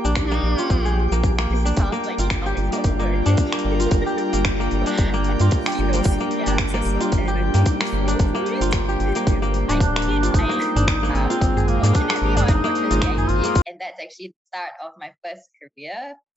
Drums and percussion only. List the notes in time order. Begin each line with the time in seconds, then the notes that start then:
0.05 shaker
0.16 finger snap, kick, shaker
0.31 shaker
0.58 shaker
0.70 kick, shaker
0.86 shaker
1.12 shaker
1.24 kick, shaker
1.39 finger snap, shaker
1.66 shaker
1.77 kick, open hi-hat, shaker
1.93 shaker
2.04 open hi-hat
2.18 open hi-hat, shaker
2.30 finger snap, kick, open hi-hat, shaker
2.46 shaker
2.57 open hi-hat
2.72 open hi-hat, shaker
2.84 kick, open hi-hat, shaker
3.00 shaker
3.26 open hi-hat, shaker
3.37 kick, open hi-hat, shaker
3.52 finger snap, open hi-hat, shaker
3.59 open hi-hat
3.80 open hi-hat, shaker
3.91 kick, open hi-hat, shaker
4.07 shaker
4.18 open hi-hat
4.33 open hi-hat, shaker
4.45 finger snap, kick, open hi-hat, shaker
4.61 shaker
4.71 open hi-hat
4.86 open hi-hat, shaker
4.98 kick, open hi-hat, shaker
5.14 shaker
5.24 open hi-hat
5.40 open hi-hat, shaker
5.51 kick, open hi-hat, shaker
5.66 finger snap, open hi-hat, shaker
5.72 open hi-hat
5.93 open hi-hat, shaker
6.04 kick, open hi-hat, shaker
6.20 shaker
6.31 open hi-hat
6.46 open hi-hat, shaker
6.58 finger snap, kick, open hi-hat, shaker
6.74 shaker
6.85 open hi-hat
7.01 open hi-hat, shaker
7.12 kick, open hi-hat, shaker
7.28 shaker
7.54 open hi-hat, shaker
7.66 kick, open hi-hat, shaker
7.81 finger snap, open hi-hat, shaker
7.87 open hi-hat
8.08 open hi-hat, shaker
8.19 kick, open hi-hat, shaker
8.36 shaker
8.46 open hi-hat
8.61 open hi-hat, shaker
8.73 finger snap, kick, open hi-hat, shaker
8.89 shaker
9.00 open hi-hat
9.15 open hi-hat, shaker
9.27 kick, open hi-hat, shaker
9.43 shaker
9.54 open hi-hat
9.69 open hi-hat, shaker
9.80 kick, open hi-hat, shaker
9.96 finger snap, open hi-hat, shaker
10.02 open hi-hat
10.23 open hi-hat, shaker
10.34 kick, open hi-hat, shaker
10.51 shaker
10.62 open hi-hat
10.77 mid tom, open hi-hat, shaker
10.88 finger snap, kick, open hi-hat, shaker
11.04 shaker
11.15 open hi-hat
11.30 open hi-hat, shaker
11.41 kick, open hi-hat, shaker
11.57 mid tom, shaker
11.68 open hi-hat
11.83 open hi-hat, shaker
11.95 kick, open hi-hat, shaker
12.10 finger snap, open hi-hat, shaker
12.16 open hi-hat
12.37 mid tom, open hi-hat, shaker
12.48 kick, open hi-hat, shaker
12.65 shaker
12.75 open hi-hat
12.91 open hi-hat, shaker
13.02 finger snap, kick, open hi-hat, shaker
13.17 mid tom, shaker
13.29 open hi-hat
13.44 open hi-hat, shaker
13.55 kick, open hi-hat, shaker